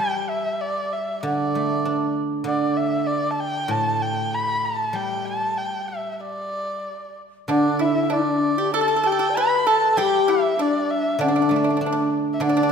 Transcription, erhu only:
0.00 0.22 G5 medium
0.22 0.31 G5 soft
0.29 0.62 E5 medium
0.61 0.94 D5 medium
0.92 1.24 E5 medium
1.24 2.12 D5 medium
2.47 2.78 D5 medium
2.76 3.08 E5 medium
3.07 3.32 D5 medium
3.30 3.41 A5 medium
3.40 3.72 G5 medium
3.71 4.03 A5 medium
4.02 4.36 G5 medium
4.34 4.67 B5 medium
4.65 4.97 A5 medium
4.95 5.27 G5 medium
5.25 5.59 A5 medium
5.58 5.89 G5 medium
5.88 6.12 E5 medium
6.12 6.22 E5 soft
6.21 7.18 D5 medium
7.50 7.82 D5 medium
7.81 8.14 E5 medium
8.13 8.74 D5 medium
8.75 9.08 A5 medium
9.07 9.38 G5 medium
9.36 9.68 B5 loud
9.67 9.99 A5 medium
9.97 10.31 G5 medium
10.30 10.62 E5 medium
10.61 10.92 D5 medium
10.90 11.22 E5 medium
11.20 12.11 D5 medium
12.33 12.43 E5 medium
12.41 12.72 D5 medium

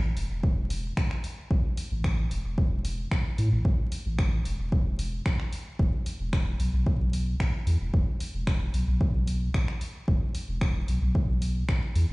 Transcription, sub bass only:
0.00 0.12 A1 loud
0.17 0.27 E1 medium
0.30 0.92 E1 loud
1.51 1.61 A1 loud
1.91 2.26 A1 loud
2.31 2.42 E1 medium
2.45 3.07 E1 loud
3.38 3.49 A2 loud
3.52 3.62 A1 loud
3.65 3.76 A1 loud
4.06 4.41 A1 loud
4.45 4.56 E1 medium
4.59 5.21 E1 loud
5.79 5.90 E1 loud
6.20 6.55 E1 loud
6.60 6.70 B1 medium
6.74 7.35 B1 loud
7.67 7.77 E2 loud
7.81 7.91 E1 loud
7.94 8.04 E1 loud
8.34 8.69 E1 loud
8.74 8.85 B1 medium
8.88 9.50 B1 loud
10.08 10.19 E1 loud
10.49 10.83 E1 loud
10.88 10.99 B1 medium
11.02 11.64 B1 loud
11.95 12.06 E2 loud
12.09 12.13 E1 loud

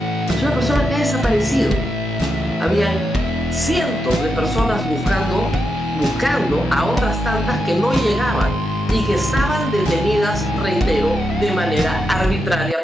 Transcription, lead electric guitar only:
0.00 0.25 F#5 loud
0.29 1.23 E5 loud
1.24 2.63 E5 loud
2.68 3.15 C#5 medium
3.15 4.14 E5 loud
4.12 5.07 F#5 loud
5.07 5.51 G#5 loud
5.55 6.46 G#5 medium
6.98 7.90 G#5 loud
7.95 8.90 C6 loud
8.91 9.89 C6 loud
9.86 10.80 G#5 loud
10.81 11.30 G#5 loud
11.30 12.21 F#5 medium

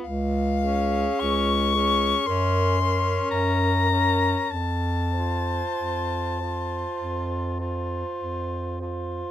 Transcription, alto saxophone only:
0.62 1.72 G#4 medium
1.75 2.25 G#4 medium
2.26 2.77 A#4 medium
2.78 3.86 A#4 medium
3.89 4.49 A#4 medium
5.13 6.36 C5 medium
6.40 7.56 C5 medium
7.60 8.77 C5 medium
8.80 9.31 C5 medium

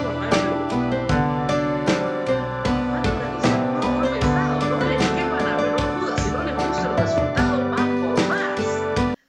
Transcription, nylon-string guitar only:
0.00 0.29 D4 medium
0.00 0.30 D5 medium
0.32 0.68 D4 medium
0.32 0.68 D5 loud
0.71 0.89 B3 medium
0.71 0.91 B4 medium
0.91 1.09 C4 medium
0.91 1.11 C5 medium
1.11 1.47 B3 medium
1.11 1.49 B4 loud
1.49 2.23 D4 medium
1.49 2.23 D5 loud
2.28 2.39 C4 medium
2.28 2.38 C5 medium
2.65 3.02 B3 medium
2.65 3.01 B4 loud
3.04 3.41 A3 medium
3.04 3.41 A4 medium
3.43 3.80 B3 medium
3.43 3.80 B4 medium
3.83 4.01 B3 medium
3.83 4.03 B4 medium
4.03 4.21 C4 medium
4.03 4.23 C5 medium
4.23 4.59 B3 medium
4.23 4.59 B4 loud
4.62 4.80 D4 medium
4.62 4.80 D5 medium
4.81 5.35 C4 medium
4.81 5.40 C5 medium
5.40 5.58 D4 medium
5.40 5.57 D5 medium
5.58 6.74 D4 medium
5.58 6.73 D5 medium
6.98 7.16 E4 medium
6.98 7.17 E5 medium
7.17 7.36 D4 medium
7.17 7.37 D5 medium
7.37 7.74 B3 medium
7.37 7.76 B4 loud
7.77 8.53 B3 medium
7.77 8.59 B4 medium
8.58 8.94 A3 medium
8.58 8.94 A4 medium
8.97 9.14 B3 medium
8.97 9.14 B4 medium

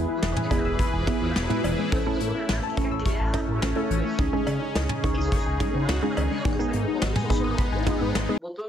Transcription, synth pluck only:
0.00 0.33 B3 medium
0.00 0.33 E4 medium
0.00 0.33 G#4 loud
0.51 0.93 B3 medium
0.51 0.93 E4 medium
0.51 0.93 G#4 medium
1.07 1.39 B3 medium
1.07 1.39 E4 medium
1.07 1.39 G#4 loud
1.49 1.81 B3 medium
1.49 1.81 E4 medium
1.49 1.81 B4 medium
1.92 2.03 C#4 medium
1.92 2.03 E4 medium
1.92 2.03 A4 medium
2.06 2.59 C#4 medium
2.06 2.59 E4 medium
2.06 2.59 A4 loud
2.77 3.19 C#4 medium
2.77 3.19 E4 medium
2.77 3.19 A4 loud
3.34 3.65 C#4 medium
3.34 3.65 E4 medium
3.34 3.65 A4 loud
3.76 4.08 C#4 medium
3.76 4.08 E4 medium
3.76 4.08 A4 loud
4.19 4.29 C#4 medium
4.19 4.29 D#4 medium
4.19 4.29 G#4 loud
4.33 4.86 C#4 medium
4.33 4.86 D#4 medium
4.33 4.86 G#4 loud
5.04 5.46 C#4 medium
5.04 5.46 D#4 medium
5.04 5.46 G#4 loud
5.60 5.92 C#4 medium
5.60 5.92 D#4 medium
5.60 5.92 G#4 loud
6.03 6.34 C#4 medium
6.03 6.34 D#4 medium
6.03 6.34 G#4 medium
6.45 6.56 B3 medium
6.45 6.56 D#4 medium
6.45 6.56 G#4 loud
6.59 7.12 B3 medium
6.59 7.12 D#4 medium
6.59 7.12 G#4 loud
7.30 7.72 B3 medium
7.30 7.72 D#4 medium
7.30 7.72 G#4 loud
7.86 8.18 B3 medium
7.86 8.18 D#4 medium
7.86 8.18 G#4 loud
8.29 8.38 B3 medium
8.29 8.38 D#4 medium
8.29 8.38 G#4 loud

